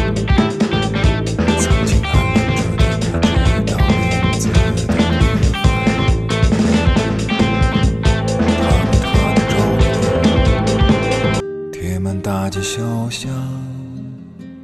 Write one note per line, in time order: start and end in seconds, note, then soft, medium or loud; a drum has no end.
0.00 0.25 A1 medium
0.08 high conga medium
0.16 closed hi-hat medium
0.29 0.37 G4 medium
0.29 kick medium
0.38 0.48 A2 medium
0.38 0.45 E4 medium
0.38 snare loud
0.38 closed hi-hat medium
0.38 high conga medium
0.38 low conga medium
0.50 closed hi-hat soft
0.60 snare medium
0.60 closed hi-hat medium
0.73 1.01 A1 medium
0.73 0.82 G4 medium
0.73 snare soft
0.73 high conga medium
0.73 low conga medium
0.82 closed hi-hat medium
0.95 1.03 G3 medium
0.95 snare soft
1.04 1.34 A1 medium
1.04 1.17 A3 loud
1.04 kick loud
1.04 closed hi-hat medium
1.27 closed hi-hat medium
1.39 1.66 E2 medium
1.39 snare soft
1.48 1.60 D4 medium
1.48 snare loud
1.48 closed hi-hat medium
1.61 1.69 C4 medium
1.61 snare medium
1.70 2.00 A1 medium
1.70 1.81 A3 medium
1.70 kick medium
1.70 closed hi-hat medium
1.82 snare soft
1.82 high conga medium
1.92 kick loud
1.92 closed hi-hat medium
2.05 2.12 G4 medium
2.14 2.44 A1 medium
2.14 2.47 C4 medium
2.14 kick loud
2.14 closed hi-hat medium
2.14 high conga medium
2.14 low conga medium
2.36 snare loud
2.36 closed hi-hat medium
2.48 2.76 A1 medium
2.48 2.56 C4 medium
2.48 snare soft
2.48 low conga medium
2.58 snare soft
2.58 closed hi-hat medium
2.79 3.09 A1 medium
2.79 2.91 A3 medium
2.79 kick loud
2.79 closed hi-hat medium
2.92 closed hi-hat soft
3.01 snare soft
3.01 closed hi-hat medium
3.14 3.42 E2 medium
3.23 3.35 D4 medium
3.23 snare loud
3.23 closed hi-hat medium
3.36 3.44 C4 medium
3.36 kick loud
3.45 3.75 A1 medium
3.45 3.56 A3 medium
3.45 kick loud
3.45 closed hi-hat medium
3.58 high conga medium
3.67 closed hi-hat medium
3.80 3.88 G4 medium
3.80 kick medium
3.88 4.18 A1 medium
3.88 4.22 C4 medium
3.88 snare loud
3.88 closed hi-hat medium
3.88 high conga medium
3.88 low conga medium
4.03 closed hi-hat soft
4.11 closed hi-hat medium
4.23 4.51 A1 medium
4.23 4.31 C4 medium
4.23 high conga medium
4.23 low conga medium
4.33 closed hi-hat medium
4.45 snare soft
4.55 4.85 A1 medium
4.55 4.67 A3 loud
4.55 kick loud
4.55 closed hi-hat medium
4.77 closed hi-hat medium
4.89 5.17 E2 loud
4.89 snare soft
4.99 5.10 D4 medium
4.99 snare loud
4.99 closed hi-hat medium
5.11 5.19 C4 loud
5.11 snare medium
5.20 5.50 A1 medium
5.20 5.31 A3 medium
5.20 kick loud
5.20 closed hi-hat medium
5.34 snare soft
5.34 high conga medium
5.43 kick loud
5.43 closed hi-hat medium
5.55 5.63 G4 medium
5.64 5.94 A1 medium
5.64 5.98 C4 medium
5.64 kick medium
5.64 closed hi-hat medium
5.64 high conga medium
5.64 low conga medium
5.87 snare loud
5.87 closed hi-hat medium
5.99 6.26 A1 medium
5.99 6.07 C4 medium
5.99 snare soft
5.99 low conga medium
6.08 kick medium
6.08 closed hi-hat medium
6.30 6.60 A1 medium
6.30 6.42 A3 loud
6.30 closed hi-hat medium
6.43 kick loud
6.43 closed hi-hat medium
6.52 snare medium
6.52 closed hi-hat medium
6.59 snare medium
6.59 closed hi-hat medium
6.64 6.92 E2 medium
6.64 snare medium
6.64 closed hi-hat medium
6.69 snare medium
6.69 closed hi-hat medium
6.74 6.86 D4 medium
6.74 snare loud
6.74 closed hi-hat medium
6.86 6.94 C4 medium
6.86 kick medium
6.96 7.26 A1 medium
6.96 7.06 A3 medium
6.96 snare loud
6.96 closed hi-hat medium
7.08 snare soft
7.08 high conga medium
7.19 closed hi-hat medium
7.30 7.38 G4 medium
7.30 snare soft
7.39 7.69 A1 loud
7.39 7.72 C4 medium
7.39 snare loud
7.39 closed hi-hat medium
7.39 high conga medium
7.39 low conga medium
7.52 snare soft
7.61 kick medium
7.61 closed hi-hat medium
7.73 8.02 A1 medium
7.73 7.81 C4 medium
7.73 snare soft
7.73 high conga medium
7.73 low conga medium
7.83 kick medium
7.83 closed hi-hat medium
8.05 8.35 A1 medium
8.05 11.40 E3 medium
8.05 8.17 A3 loud
8.05 11.40 A3 medium
8.05 11.40 C4 medium
8.05 kick loud
8.05 closed hi-hat medium
8.28 closed hi-hat medium
8.39 8.67 E2 medium
8.39 snare soft
8.48 8.61 D4 medium
8.48 snare loud
8.48 closed hi-hat medium
8.61 8.69 C4 medium
8.61 snare medium
8.70 9.01 A1 medium
8.70 8.81 A3 medium
8.70 kick loud
8.70 closed hi-hat medium
8.84 snare soft
8.84 high conga medium
8.93 kick loud
8.93 closed hi-hat medium
9.05 9.13 G4 medium
9.14 9.44 A1 medium
9.14 9.47 C4 medium
9.14 kick medium
9.14 closed hi-hat medium
9.14 high conga medium
9.14 low conga medium
9.36 snare loud
9.36 closed hi-hat medium
9.49 9.77 A1 medium
9.49 9.57 C4 medium
9.49 snare soft
9.49 low conga medium
9.58 snare soft
9.58 closed hi-hat medium
9.79 10.10 A1 loud
9.79 9.92 A3 loud
9.79 kick loud
9.79 closed hi-hat medium
9.93 closed hi-hat soft
10.02 snare soft
10.02 closed hi-hat medium
10.15 10.43 E2 loud
10.24 10.36 D4 medium
10.24 snare loud
10.24 closed hi-hat medium
10.36 10.44 C4 loud
10.36 kick medium
10.45 10.76 A1 medium
10.45 10.57 A3 medium
10.45 kick loud
10.45 closed hi-hat medium
10.58 high conga medium
10.67 closed hi-hat medium
10.80 10.88 G4 medium
10.80 kick medium
10.89 11.20 A1 medium
10.89 11.23 C4 medium
10.89 snare loud
10.89 closed hi-hat medium
10.89 high conga medium
10.89 low conga medium
11.03 closed hi-hat soft
11.11 closed hi-hat medium
11.24 11.40 A1 medium
11.24 11.32 C4 loud
11.24 high conga medium
11.24 low conga medium
11.34 closed hi-hat medium